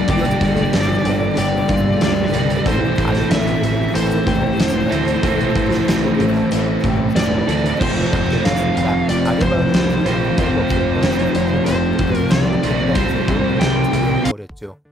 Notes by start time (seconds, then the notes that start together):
Already playing: A#3 D5 G5
0.07 G1 G2 D3 G3 A#3 G4 D5 E6, kick, closed hi-hat
0.11 D4 G4
0.25 closed hi-hat
0.41 G1, kick, closed hi-hat
0.56 closed hi-hat
0.72 G1 G2 D3 G3, snare, closed hi-hat
1.05 G1 A4, closed hi-hat
1.37 G1 G2 D3 G3 G4 D5, closed hi-hat
1.69 G1 D3 G3 F4, kick, closed hi-hat
2.01 D2 G2 D3 G3 D5, snare, closed hi-hat
2.33 C2 G2 D3 G3 A#3 D4 G4, closed hi-hat
2.50 closed hi-hat
2.64 A1 A2 E3 A3 C4 E4 A4 C5 E5 A5, kick, closed hi-hat
2.98 A1, kick, closed hi-hat
3.15 snare, closed hi-hat
3.30 A1 A2 E3 A3 E5, snare, closed hi-hat
3.47 closed hi-hat
3.62 A1 A4, closed hi-hat
3.94 A1 A2 E3 A3 A4 C5, closed hi-hat
4.26 A1 E3 A3 G4, kick, closed hi-hat
4.57 E1 A2 E3 A3, snare, closed hi-hat
4.89 D2 A2 E3 C4 E4 A4, closed hi-hat
5.08 closed hi-hat
5.21 A1 A2 E3 A3 C4 E4 A4, kick, closed hi-hat
5.26 A4
5.41 closed hi-hat
5.55 A1, kick, closed hi-hat
5.72 snare, closed hi-hat
5.86 A1 A2 E3 A3, snare, closed hi-hat
6.19 A1 A4, closed hi-hat
6.50 A1 A2 E3 A3 A4, closed hi-hat
6.83 A1 E3 A3 G4, kick, closed hi-hat
7.15 E1 A2 E3 A3 D5, snare, closed hi-hat
7.48 D2 E3 C4 E4 A4, closed hi-hat
7.52 A2
7.66 closed hi-hat
7.79 F1 F2 C3 F3 A3 C4 G4 C5 F5 A5 C6, kick, crash
7.83 F4
8.13 F1, kick, closed hi-hat
8.31 snare
8.44 F1 F2 C3 F3 F5, snare, closed hi-hat
8.77 F1, closed hi-hat
9.08 F1 F2 C3 F3 D5, closed hi-hat
9.25 closed hi-hat
9.40 F1 C3 F3 C5, kick, closed hi-hat
9.73 C2 F2 C3 F3, snare, closed hi-hat
10.06 A#1 A3 C4 F4 C5, closed hi-hat
10.10 F3
10.37 F1 F2 C3 F3 A3 C4 C5, kick, closed hi-hat
10.42 F4
10.70 F1, kick, closed hi-hat
11.01 F1 F2 C3 F3, snare, closed hi-hat
11.19 closed hi-hat
11.35 F1, closed hi-hat
11.65 F1 F2 C3 C5, closed hi-hat
11.70 F3
11.98 F1 C3 F3, kick, closed hi-hat
12.15 A#4, closed hi-hat
12.30 C2 F2 C3 F3 D5, snare, closed hi-hat
12.63 A#1 A3 C4 F4, closed hi-hat
12.67 F3
12.94 C2 C3 F3 G3 C4 F4 C5 G5, kick, closed hi-hat
13.28 C2, kick, closed hi-hat
13.59 C2 C3 G3 C4 G5, snare, closed hi-hat
13.93 C2, closed hi-hat
14.23 C2 C3 G3 C4 F5, closed hi-hat